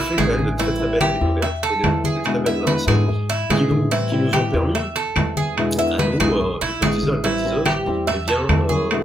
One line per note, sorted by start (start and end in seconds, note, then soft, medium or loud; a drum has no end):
0.00 0.16 B1 medium
0.00 0.18 E4 medium
0.17 1.15 A1 medium
0.17 0.58 D3 soft
0.17 0.59 G#3 soft
0.17 0.59 B3 soft
0.17 0.59 E4 medium
0.17 0.58 G#4 medium
0.17 high conga medium
0.17 high timbale medium
0.17 low timbale medium
0.17 claves medium
0.39 high conga medium
0.59 0.79 E3 medium
0.59 0.79 G3 medium
0.59 0.80 C4 medium
0.59 1.00 E4 medium
0.59 0.79 E4 medium
0.59 high conga soft
0.59 high timbale medium
0.80 1.00 G3 medium
0.80 1.00 C4 medium
0.80 1.00 E4 medium
0.80 high conga soft
1.01 1.21 E3 soft
1.01 1.21 G3 soft
1.01 1.21 C4 soft
1.01 1.20 E4 medium
1.01 1.41 G4 medium
1.01 high conga medium
1.01 high timbale medium
1.01 low timbale medium
1.01 claves medium
1.21 1.80 E2 medium
1.21 1.42 G3 medium
1.21 1.42 C4 medium
1.21 1.42 E4 medium
1.21 high conga soft
1.42 1.63 E5 medium
1.42 muted nylon-string guitar stroke medium
1.42 high conga soft
1.42 high timbale medium
1.63 2.04 A4 medium
1.63 high conga soft
1.63 high timbale medium
1.83 2.82 E2 medium
1.83 2.24 E3 soft
1.83 2.25 G3 soft
1.83 2.25 C4 medium
1.83 2.25 E4 soft
1.83 high conga medium
1.83 high timbale medium
1.83 low timbale medium
1.83 claves medium
2.04 2.45 G#4 medium
2.04 high conga medium
2.25 2.45 B2 medium
2.25 2.46 D3 medium
2.25 2.46 G#3 medium
2.25 2.45 B3 medium
2.25 2.45 E4 medium
2.25 high conga soft
2.25 high timbale medium
2.25 claves medium
2.46 2.65 D3 medium
2.46 2.66 G#3 medium
2.46 2.66 B3 medium
2.46 2.66 E4 medium
2.46 2.66 E5 medium
2.46 high conga soft
2.67 2.87 D3 soft
2.67 2.87 G#3 soft
2.67 2.87 B3 medium
2.67 2.86 E4 medium
2.67 2.87 B4 medium
2.67 high conga loud
2.67 high timbale medium
2.67 low timbale medium
2.87 3.46 G#2 medium
2.87 3.07 D3 medium
2.87 3.07 G#3 medium
2.87 3.07 B3 medium
2.87 3.07 E4 medium
2.87 3.28 G#4 medium
2.87 high conga soft
2.87 low conga medium
2.87 high timbale medium
2.87 claves medium
3.08 muted nylon-string guitar stroke medium
3.08 high conga soft
3.08 low conga medium
3.30 3.50 E4 medium
3.30 high conga soft
3.30 high timbale medium
3.50 4.48 A2 medium
3.50 3.91 D3 soft
3.50 3.91 G#3 soft
3.50 3.91 B3 soft
3.50 3.91 E4 medium
3.50 3.91 G#4 medium
3.50 high conga medium
3.50 high timbale medium
3.50 low timbale medium
3.50 claves medium
3.71 high conga medium
3.91 4.11 E3 medium
3.91 4.12 G3 medium
3.91 4.12 C4 medium
3.91 4.32 E4 medium
3.91 4.11 E4 medium
3.91 high conga soft
3.91 high timbale medium
4.12 4.32 G3 medium
4.12 4.33 C4 medium
4.12 4.32 E4 medium
4.12 high conga soft
4.33 4.53 E3 soft
4.33 4.53 G3 soft
4.33 4.53 C4 medium
4.33 4.53 E4 medium
4.33 4.74 G4 medium
4.33 high conga medium
4.33 high timbale medium
4.33 low timbale medium
4.33 claves medium
4.53 5.12 E2 medium
4.53 4.74 G3 medium
4.53 4.74 C4 medium
4.53 4.74 E4 medium
4.53 high conga soft
4.75 4.95 E5 medium
4.75 muted nylon-string guitar stroke medium
4.75 high conga soft
4.75 high timbale medium
4.96 5.36 A4 medium
4.96 high conga soft
4.96 high timbale medium
5.16 6.14 E2 loud
5.16 5.57 E3 soft
5.16 5.57 G3 soft
5.16 5.57 C4 soft
5.16 5.58 E4 medium
5.16 high conga medium
5.16 high timbale medium
5.16 low timbale medium
5.16 claves medium
5.37 5.77 G#4 medium
5.37 high conga medium
5.57 5.78 B2 medium
5.57 5.78 D3 medium
5.57 5.78 G#3 medium
5.57 5.78 B3 medium
5.57 5.77 E4 medium
5.57 high conga soft
5.57 high timbale medium
5.57 claves medium
5.78 5.98 D3 medium
5.78 5.99 G#3 medium
5.78 5.99 B3 medium
5.78 5.98 E4 medium
5.78 5.99 E5 medium
5.78 high conga soft
5.99 6.19 D3 soft
5.99 6.20 G#3 soft
5.99 6.19 B3 soft
5.99 6.18 E4 soft
5.99 6.20 B4 medium
5.99 high conga medium
5.99 high timbale medium
5.99 low timbale medium
6.20 6.59 B1 medium
6.20 6.39 D3 medium
6.20 6.40 G#3 medium
6.20 6.40 B3 medium
6.20 6.40 E4 medium
6.20 6.61 G#4 medium
6.20 high conga soft
6.20 low conga medium
6.20 high timbale medium
6.20 claves medium
6.40 muted nylon-string guitar stroke medium
6.40 high conga soft
6.40 low conga medium
6.61 6.81 B1 medium
6.61 6.82 E4 medium
6.61 high conga soft
6.61 high timbale medium
6.82 7.80 A1 medium
6.82 7.23 D3 soft
6.82 7.24 G#3 medium
6.82 7.24 B3 medium
6.82 7.24 E4 medium
6.82 7.23 G#4 medium
6.82 high conga medium
6.82 high timbale medium
6.82 low timbale medium
6.82 claves medium
7.03 high conga medium
7.24 7.44 E3 medium
7.24 7.44 G3 medium
7.24 7.45 C4 medium
7.24 7.64 E4 medium
7.24 7.44 E4 medium
7.24 high timbale medium
7.45 7.65 G3 medium
7.45 7.65 C4 medium
7.45 7.65 E4 medium
7.45 high conga soft
7.65 7.86 E3 soft
7.65 7.86 G3 soft
7.65 7.86 C4 soft
7.65 7.86 E4 soft
7.65 8.06 G4 medium
7.65 high conga medium
7.65 high timbale loud
7.65 low timbale medium
7.65 claves medium
7.86 8.45 E2 medium
7.86 8.07 G3 medium
7.86 8.07 C4 medium
7.86 8.07 E4 medium
7.86 high conga soft
8.07 8.28 E5 medium
8.07 muted nylon-string guitar stroke medium
8.07 high conga soft
8.07 high timbale medium
8.28 8.68 A4 medium
8.28 high conga soft
8.28 high timbale medium
8.49 9.03 E2 loud
8.49 8.90 E3 soft
8.49 8.90 G3 soft
8.49 8.91 C4 soft
8.49 8.91 E4 soft
8.49 high conga medium
8.49 high timbale medium
8.49 low timbale medium
8.49 claves medium
8.69 9.03 G#4 medium
8.69 high conga medium
8.91 9.03 B2 medium
8.91 9.03 D3 medium
8.91 9.03 G#3 medium
8.91 9.03 B3 medium
8.91 9.03 E4 medium
8.91 high conga soft
8.91 high timbale medium
8.91 claves medium